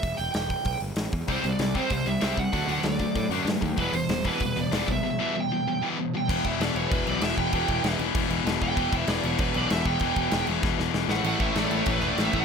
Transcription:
<<
  \new Staff \with { instrumentName = "Lead electric guitar" } { \time 4/4 \key e \minor \tempo 4 = 193 e''8 g''8 g''4. r4. | c''8 d''4 c''8 c''8 e''4 fis''8~ | fis''8 fis''8 d''4. r4. | b'8 c''4 b'8 b'8 d''4 e''8~ |
e''8 e''8 g''4. r4 g''8~ | \key e \dorian g''8 e''8 d''8 cis''8 b'8 d''8 e''8 g''8~ | g''4. r2 g''8~ | g''8 e''8 d''8 cis''8 b'8 d''8 e''8 g''8~ |
g''4. r2 fis''8 | fis''8 e''8 d''8 cis''8 b'8 d''8 e''8 g''8 | }
  \new Staff \with { instrumentName = "Distorted electric guitar" } { \clef bass \time 4/4 \key e \minor r1 | <c g c'>8 <c g>8 <c g>8 <c g c'>8 <c g>8 <c g>8 <c g c'>8 <c g>8 | <d fis a>8 <d fis a>8 <d fis>8 <d fis>8 <d fis>8 <d fis a>8 <d fis>8 <d fis>8 | <e g b>8 <e g>8 <e g>8 <e g b>8 <e g>8 <e g>8 <e g b>8 <e g>8 |
<e g>8 <e g b>8 <e g>8 <e g>8 <e g>8 <e g b>8 <e g>8 <e g>8 | \key e \dorian r1 | r1 | r1 |
r1 | <a, e a cis' e' a'>8 <a, e a cis' e' a'>8 <a, e a cis' e' a'>8 <a, e a cis' e' a'>8 <a, e a cis' e' a'>8 <a, e a cis' e' a'>8 <a, e a cis' e' a'>8 <a, e a cis' e' a'>8 | }
  \new Staff \with { instrumentName = "Distorted electric guitar" } { \clef bass \time 4/4 \key e \minor r1 | <c g c'>8 <c g>8 <c g>8 <c g c'>8 <c g>8 <c g>8 <c g c'>8 <c g>8 | <d a d'>8 <d a d'>8 <d a>8 <d a>8 <d a>8 <d a d'>8 <d a>8 <d a>8 | <e, b, e>8 <e, b,>8 <e, b,>8 <e, b, e>8 <e, b,>8 <e, b,>8 <e, b, e>8 <e, b,>8 |
<e, b,>8 <e, b, e>8 <e, b,>8 <e, b,>8 <e, b,>8 <e, b, e>8 <e, b,>8 <e, b,>8 | \key e \dorian <e, b, e>8 <e, b, e>8 <e, b, e>8 <e, b, e>8 <e, b, e>8 <e, b, e>8 <e, b, e>8 <e, b, e>8 | <e, b, e>8 <e, b, e>8 <e, b, e>8 <e, b, e>8 <e, b, e>8 <e, b, e>8 <e, b, e>8 <e, b, e>8 | <e, b, e>8 <e, b, e>8 <e, b, e>8 <e, b, e>8 <e, b, e>8 <e, b, e>8 <e, b, e>8 <e, b, e>8 |
<e, b, e>8 <e, b, e>8 <e, b, e>8 <e, b, e>8 <e, b, e>8 <e, b, e>8 <e, b, e>8 <a, e a>8 | <a, e a>8 <a, e a>8 <a, e a>8 <a, e a>8 <a, e a>8 <a, e a>8 <a, e a>8 <a, e a>8 | }
  \new Staff \with { instrumentName = "Overdriven electric guitar" } { \clef bass \time 4/4 \key e \minor r1 | r1 | r1 | r1 |
r1 | \key e \dorian <e, b, e>4. <e, b, e>2~ <e, b, e>8 | <e, b, e>4. <e, b, e>2~ <e, b, e>8 | <e, b, e>4. <e, b, e>2~ <e, b, e>8 |
<e, b, e>4. <e, b, e>2 <a, e a>8~ | <a, e a>4 <a, e a>2~ <a, e a>8 <a, e a>8 | }
  \new Staff \with { instrumentName = "Picked electric bass" } { \clef bass \time 4/4 \key e \minor e,,8 e,,8 e,,4 b,,8 g,,8 a,,8 e,8 | c,8 c,8 c,4 c,8 c,8 c,8 c,8 | d,8 d,8 d,4 a,8 fis,8 g,8 dis,8 | e,,8 e,,8 e,,4 e,,8 e,,8 e,,8 b,,8 |
r1 | \key e \dorian e,,8 e,,8 e,,8 e,,8 e,,8 b,,8 e,,8 e,,8 | e,,8 e,,8 e,,8 e,,8 e,,8 e,,8 e,,8 e,,8 | e,,8 e,,8 e,,8 e,,8 e,,8 b,,8 e,,8 e,,8 |
e,,8 e,,8 e,,8 e,,8 e,,8 e,,8 e,,8 a,,8 | a,,8 a,,8 a,,8 a,,8 a,,8 e,,8 a,,8 a,,8 | }
  \new DrumStaff \with { instrumentName = "Drums" } \drummode { \time 4/4 <hho bd>8 hho8 <hho sn>8 <hho bd>8 <hho bd>8 hho8 <hho sn>8 <hho bd>8 | <hho bd>8 hho8 <hho sn>8 <hho bd>8 <hho bd>8 hho8 <hho sn>8 <hho bd>8 | <hho bd>8 hho8 <hho sn>8 <hho bd>8 <hho bd>8 hho8 <hho sn>8 <hho bd>8 | <hho bd>8 hho8 <hho sn>8 <hho bd>8 <hho bd>8 hho8 <hho sn>8 <hho bd>8 |
r4 r4 r4 r4 | <cymc bd>8 <cymc bd>8 <cymc sn>8 cymc8 <cymc bd>8 cymc8 <cymc sn>8 <cymc bd>8 | <cymc bd>8 <cymc bd>8 <cymc sn>8 cymc8 <cymc bd>8 cymc8 <cymc sn>8 <cymc bd>8 | <cymc bd>8 <cymc bd>8 <cymc sn>8 cymc8 <cymc bd>8 cymc8 <cymc sn>8 <cymc bd>8 |
<cymc bd>8 <cymc bd>8 <cymc sn>8 cymc8 <bd sn>8 sn8 sn8 sn8 | cymc8 <cymc bd>8 <cymc sn>8 cymc8 <cymc bd>8 cymc8 <cymc sn>8 <cymc bd>8 | }
>>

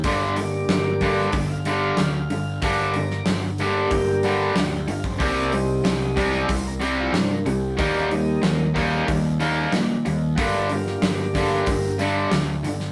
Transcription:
<<
  \new Staff \with { instrumentName = "Tonewheel organ" } { \time 4/4 \key g \minor \tempo 4 = 93 bes'16 d''8 <cis'' d''>4. <e'' f''>4.~ <e'' f''>16 | <bes' d''>4 r4 <fis' g'>4. f'16 c'16 | bes8 r4. c''16 bes'16 g'16 f'16 c'16 bes16 g8 | fis16 r2. r8. |
<bes fis' g'>8 <d' f'>8 <bes d'>8 <g bes>4 r4. | }
  \new Staff \with { instrumentName = "Tonewheel organ" } { \time 4/4 \key g \minor r8 <g bes d'>4. r2 | r4. <g bes d'>4. r4 | r8 <g c' ees'>4. r2 | <g bes ees'>4. <g bes ees'>8 r2 |
r8 <g bes>4. r2 | }
  \new Staff \with { instrumentName = "Overdriven electric guitar" } { \clef bass \time 4/4 \key g \minor <g, d g>8 <g, d>8 <g, d>8 <g, d g>8 <g, d>8 <g, d g>8 <g, d>8 <g, d>8 | <g, d g>8 <g, d>8 <g, d>8 <g, d g>8 <g, d>8 <g, d g>8 <g, d>8 <g, d>8 | <c g c'>8 <c g>8 <c g>8 <c g c'>8 <c g>8 <c g c'>8 <c g>8 <c g>8 | <ees bes ees'>8 <ees bes>8 <ees bes>8 <ees bes ees'>8 <ees bes>8 <ees bes ees'>8 <ees bes>8 <ees bes>8 |
<g, d g>8 <g, d>8 <g, d>8 <g, d g>8 <g, d>8 <g, d g>8 <g, d>8 <g, d>8 | }
  \new Staff \with { instrumentName = "Overdriven electric guitar" } { \clef bass \time 4/4 \key g \minor <g, d g>8 <g, d>8 <g, d>8 <g, d g>8 <g, d>8 <g, d g>8 <g, d>8 <g, d>8 | <g, d g>8 <g, d>8 <g, d>8 <g, d g>8 <g, d>8 <g, d g>8 <g, d>8 <g, d>8 | <c g c'>8 <c g>8 <c g>8 <c g c'>8 <c g>8 <c g c'>8 <c g>8 <c g>8 | <ees g bes>8 <ees g>8 <ees g>8 <ees g bes>8 <ees g>8 <ees g bes>8 <ees g>8 <ees g>8 |
<g, d g>8 <g, d>8 <g, d>8 <g, d g>8 <g, d>8 <g, d g>8 <g, d>8 <g, d>8 | }
  \new Staff \with { instrumentName = "Picked electric bass" } { \clef bass \time 4/4 \key g \minor g,,4 g,,4 g,,4 d,8 g,,8 | g,,4 g,,4 g,,4 d,8 g,,8 | c,4 c,4 c,4 g,8 c,8 | ees,4 ees,4 ees,4 bes,8 ees,8 |
g,,4 g,,4 g,,4 d,8 g,,8 | }
  \new DrumStaff \with { instrumentName = "Drums" } \drummode { \time 4/4 <hho bd>8 hho8 <hho sn>8 <hho bd>8 <hho bd>8 hho8 <hho sn>8 hho8 | <hho bd>8 hho16 sn16 <hho sn>8 hho8 <hho bd>8 hho8 <hho sn>8 hho16 bd16 | <hho bd>8 hho8 <hho sn>8 <hho bd>8 <hho bd>8 hho8 <hho sn>8 hho8 | <hho bd>8 hho8 <hho sn>8 <hho bd>8 <hho bd>8 hho8 <hho sn>8 hho8 |
<hho bd>8 hho16 sn16 <hho sn>8 <hho bd>8 <hho bd>8 hho8 <hho sn>8 hho16 sn16 | }
>>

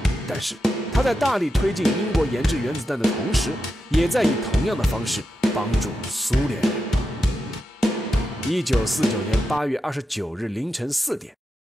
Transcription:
\new DrumStaff \with { instrumentName = "Drums" } \drummode { \time 4/4 \tempo 4 = 100 <bd cymr>8 cymr16 sn16 <cymr sn>8 <bd cymr>8 cymr8 <bd cymr>8 <cymr sn>8 <bd cymr>8 | <bd cymr>8 cymr8 <cymr sn>8 <bd cymr>8 cymr8 <bd cymr>8 <cymr sn>8 <bd cymr>8 | <bd cymr>8 cymr8 <cymr sn>8 <bd cymr>8 cymr8 <bd cymr>8 <cymr sn>8 <bd cymr>8 | <bd cymr>8 cymr8 <cymr sn>8 <bd cymr>8 cymr8 <bd cymr>8 <cymr sn>8 <bd cymr>8 | }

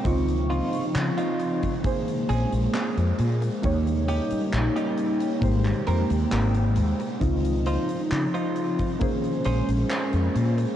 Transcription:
<<
  \new Staff \with { instrumentName = "Clean electric guitar" } { \time 4/4 \key des \lydian \tempo 4 = 67 r8 <c' ees' f'>8 r16 <c' ees' f'>8. r8 <c' des' aes'>16 r16 <c' des' aes'>16 r8. | r8 <des' ees' g'>8 r16 <des' ees' g'>8. r8 <c' g' bes'>16 r16 <c' g' bes'>16 r8. | r8 <ees' f' c''>8 r16 <ees' f' c''>8. r8 <des' aes' c''>16 r16 <des' aes' c''>16 r8. | }
  \new Staff \with { instrumentName = "Synth keys" } { \time 4/4 \key des \lydian <c' ees' f' des'''>2 <bes aes' c''>2 | <bes ees' g' des''>2 <aes bes g' c''>2 | <c' ees' f'>2 <bes des' aes' c''>2 | }
  \new Staff \with { instrumentName = "Ambient pad" } { \clef bass \time 4/4 \key des \lydian << { <des f ees'>2 aes2 | <des g ees'>2 <c aes g''>2 | <des f ees'>2 <aes des'>2 | } \\ { r2 bes2~ | bes1 | r2 bes2 | } >> }
  \new Staff \with { instrumentName = "Fretless electric bass" } { \clef bass \time 4/4 \key des \lydian des,8 r8 des16 r4 r16 bes,,16 bes,,16 r16 f,16 bes,16 r16 | ees,8 r8 bes,,16 r8. aes,,16 r16 f,16 ees,16 aes,,8 ees,16 r16 | des,8 r8 des16 r4 r16 bes,,16 bes,,16 r16 f,16 bes,16 r16 | }
  \new DrumStaff \with { instrumentName = "Drums" } \drummode { \time 4/4 <hh bd>16 hh16 hh16 hh16 <hc hh>16 hh16 hh16 <hh bd>16 <hh bd>16 hh16 hh16 hh16 <hc hh>16 hh16 hh16 hh16 | <hh bd>16 hh16 hh16 hh16 <hc hh>16 hh16 hh16 hh16 <hh bd>16 <hc hh>16 hh16 hh16 <hc hh>16 hh16 hh16 hh16 | <hh bd>16 hh16 hh16 hh16 <hc hh>16 hh16 hh16 <hh bd>16 <hh bd>16 hh16 hh16 hh16 <hc hh>16 hh16 hh16 hh16 | }
>>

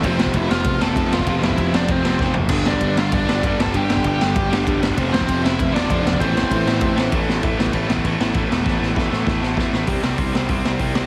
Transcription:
<<
  \new Staff \with { instrumentName = "Lead electric guitar" } { \time 4/4 \key a \minor \tempo 4 = 195 <c' c''>4 <e' e''>8 <f' f''>4 <a' a''>4 <f' f''>8 | <f' f''>8 <e' e''>4 <d' d''>8 <c' c''>4. r8 | r8 <d' d''>4 <f' f''>8 <d' d''>4. <a' a''>8 | <g' g''>4 <g' g''>2~ <g' g''>8 r8 |
r8 <c' c''>4 <e' e''>4 <d' d''>4. | <c' c''>2. r4 | r1 | r1 |
r1 | }
  \new Staff \with { instrumentName = "Overdriven electric guitar" } { \clef bass \time 4/4 \key a \minor <f, c f>2~ <f, c f>8 <f, c f>8 <f, c f>4 | <f, c f>2~ <f, c f>8 <f, c f>8 <f, c f>4 | <g, d g>2~ <g, d g>8 <g, d g>8 <g, d g>4 | <g, d g>2~ <g, d g>8 <g, d g>8 <g, d g>4 |
<f, c f>2~ <f, c f>8 <f, c f>8 <f, c f>4 | <a, e a>2~ <a, e a>8 <a, e a>8 <a, e a>4 | <a, e a>8 <a, e a>8 <a, e a>8 <a, e a>8 <a, e a>8 <a, e a>8 <a, e a>8 <a, e a>8 | <a, e a>8 <a, e a>8 <a, e a>8 <a, e a>8 <a, e a>8 <a, e a>8 <a, e a>8 <a, e a>8 |
<c g c'>8 <c g c'>8 <c g c'>8 <c g c'>8 <c g c'>8 <c g c'>8 <c g c'>8 <c g c'>8 | }
  \new Staff \with { instrumentName = "Picked electric bass" } { \clef bass \time 4/4 \key a \minor f,,8 f,,8 f,,8 f,,8 f,,8 f,,8 f,,8 f,,8 | f,,8 f,,8 f,,8 f,,8 f,,8 f,,8 f,,8 fis,,8 | g,,8 g,,8 g,,8 g,,8 g,,8 g,,8 g,,8 g,,8 | g,,8 g,,8 g,,8 g,,8 g,,8 g,,8 g,,8 g,,8 |
f,,8 f,,8 f,,8 f,,8 f,,8 f,,8 f,,8 f,,8 | a,,8 a,,8 a,,8 a,,8 a,,8 a,,8 a,,8 a,,8 | a,,8 a,,8 a,,8 a,,8 a,,8 a,,8 a,,8 e,,8 | a,,8 a,,8 a,,8 a,,8 a,,8 a,,8 a,,8 a,,8 |
c,8 c,8 c,8 c,8 c,8 c,8 c,8 c,8 | }
  \new DrumStaff \with { instrumentName = "Drums" } \drummode { \time 4/4 <bd cymr>8 sn16 bd16 <bd cymr>8 sn8 <bd cymr>8 sn8 <bd cymr>8 sn16 bd16 | <bd cymr>8 sn16 bd16 <bd cymr>8 sn8 <bd cymr>8 sn8 <bd sn>8 tomfh8 | <cymc bd cymr>8 sn16 bd16 <bd cymr>8 sn8 <bd cymr>8 sn8 <bd cymr>8 sn16 bd16 | <bd cymr>8 sn16 bd16 <bd cymr>8 sn8 <bd cymr>8 sn8 <bd cymr>8 sn16 bd16 |
<bd cymr>8 sn16 bd16 <bd cymr>8 sn8 <bd cymr>8 sn8 <bd cymr>8 sn16 bd16 | <bd cymr>8 sn16 bd16 <bd cymr>8 sn8 <bd cymr>8 sn8 <bd cymr>8 sn8 | <cymc bd>8 sn16 bd16 <cymc bd>8 sn16 bd16 <cymc bd>8 sn8 <cymc bd>8 sn8 | <bd sn>8 sn8 <bd sn>8 sn8 <bd sn>8 sn8 <bd sn>8 sn8 |
<hho bd>8 sn8 <hho bd>8 sn8 <hho bd>8 sn8 <hho bd>8 sn8 | }
>>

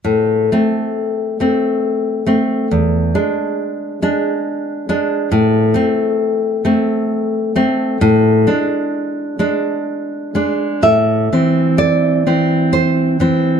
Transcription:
\new Staff \with { instrumentName = "Nylon-string guitar" } { \time 3/4 \key a \minor \tempo 4 = 66 << { r2. | r2. | r2. | r2. |
e''4 d''4 c''4 | } \\ { a,8 <a c'>4 <a c'>4 <a c'>8 | e,8 <gis d'>4 <gis d'>4 <gis d'>8 | a,8 <a c'>4 <a c'>4 <a c'>8 | a,8 <gis d'>4 <gis d'>4 <gis d'>8 |
a,8 <e c'>4 <e c'>4 <e c'>8 | } >> }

